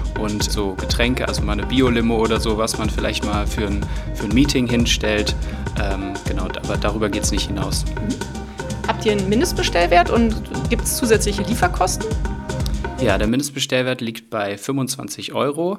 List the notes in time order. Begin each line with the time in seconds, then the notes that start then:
0.05 D#4, shekere
0.16 G1 D#4, cross-stick, mid tom
0.28 high conga, shekere
0.39 C2 G3, kick, cross-stick, shekere
0.54 C2 G4, high conga, shekere
0.78 C2 C5, cross-stick, low conga, shekere
0.88 G3, kick, high conga, shekere
1.03 cross-stick, shekere
1.14 F4
1.27 C2 C4, cross-stick, shekere
1.37 kick, high conga, low conga, shekere
1.52 D#4, shekere
1.62 G1 G4, cross-stick, high conga
1.76 kick, mid tom, high conga, shekere
1.87 C4, kick, cross-stick, shekere
2.00 G4, shekere
2.11 F4
2.25 C2, cross-stick, shekere
2.35 C2 C4, kick, cross-stick, closed hi-hat, shekere
2.49 C2 G4, closed hi-hat, high conga, shekere
2.73 C2 G4, cross-stick, closed hi-hat, low conga, shekere
2.83 G3, kick, closed hi-hat, high conga, shekere
2.98 cross-stick, closed hi-hat, shekere
3.09 D#4
3.22 C2 C4, cross-stick, shekere
3.33 kick, closed hi-hat, low conga, shekere
3.47 G4, closed hi-hat, high conga, shekere
3.57 D#4, cross-stick, mid tom, low conga
3.71 kick, low conga, shekere
3.82 G3, kick, cross-stick, closed hi-hat, shekere
3.96 D#4, closed hi-hat, shekere
4.06 G1 D#4, mid tom
4.20 cross-stick, high conga, shekere
4.31 C2 G3, kick, closed hi-hat, shekere
4.45 C2 G4, cross-stick, closed hi-hat, high conga, shekere
4.69 C2 C5, cross-stick, closed hi-hat, low conga, shekere
4.78 G3, kick, closed hi-hat, high conga, shekere
4.93 closed hi-hat, shekere
5.04 F4, cross-stick
5.18 C2 C4, shekere
5.28 kick, cross-stick, closed hi-hat, high conga, low conga, shekere
5.42 D#4, closed hi-hat, shekere
5.52 G4, high conga
5.66 kick, cross-stick, mid tom, shekere
5.77 C4, kick, closed hi-hat, shekere
5.91 G4, cross-stick, closed hi-hat, shekere
6.02 F4
6.15 cross-stick, shekere
6.25 C2 C4, kick, closed hi-hat, shekere
6.39 C2 G4, closed hi-hat, high conga, shekere
6.50 cross-stick
6.64 C2 G4, closed hi-hat, low conga, shekere
6.74 G3, kick, cross-stick, closed hi-hat, high conga, shekere
6.88 closed hi-hat, shekere
6.99 D#4
7.13 C2 C4, cross-stick, shekere
7.23 kick, closed hi-hat, low conga, shekere
7.37 G4, cross-stick, closed hi-hat, high conga, shekere
7.48 D#4, mid tom, low conga
7.62 kick, cross-stick, low conga, shekere
7.72 G3, kick, closed hi-hat, shekere
7.86 D#4, closed hi-hat, shekere
7.96 G1 D#4, cross-stick, mid tom
8.10 high conga, shekere
8.21 C2 G3, cross-stick, closed hi-hat, shekere
8.34 C2 G4, closed hi-hat, high conga, shekere
8.58 C2 C5, cross-stick, closed hi-hat, low conga, shekere
8.70 G3, closed hi-hat, mid tom, high conga, shekere
8.84 cross-stick, closed hi-hat, shekere
8.94 F4
9.08 C2 C4, cross-stick, closed hi-hat, shekere
9.18 closed hi-hat, high conga, low conga, shekere
9.32 D#4, closed hi-hat, shekere
9.43 G1 G4, cross-stick, high conga
9.56 mid tom, high conga, shekere
9.67 A#4, cross-stick, closed hi-hat, shekere
9.81 D#4, closed hi-hat, shekere
9.92 A#3
10.06 C2, cross-stick, shekere
10.15 C2 C3 G3 C4 D#4, kick, cross-stick, closed hi-hat, shekere
10.30 C2 G4, closed hi-hat, high conga, shekere
10.54 C2 G4, cross-stick, closed hi-hat, low conga, shekere
10.65 G3, kick, closed hi-hat, high conga, shekere
10.79 cross-stick, closed hi-hat, shekere
10.90 D#4
11.03 C2 C4, cross-stick, shekere
11.14 kick, closed hi-hat, low conga, shekere
11.27 G4, closed hi-hat, high conga, shekere
11.38 D#4 C5, cross-stick, mid tom, low conga
11.51 kick, low conga, shekere
11.62 G3, kick, cross-stick, closed hi-hat, shekere
11.76 D#4, closed hi-hat, shekere
11.87 G1 D#4, mid tom
12.00 cross-stick, high conga, shekere
12.11 C2 G3, kick, closed hi-hat, shekere
12.25 C2 G4, cross-stick, closed hi-hat, high conga, shekere
12.49 C2 C5, cross-stick, closed hi-hat, low conga, shekere
12.60 G3, kick, closed hi-hat, high conga, shekere
12.74 closed hi-hat, shekere
12.84 F4, cross-stick
12.98 C2 C4 C5, shekere
13.09 kick, cross-stick, closed hi-hat, high conga, low conga, shekere
13.23 D#4, closed hi-hat, shekere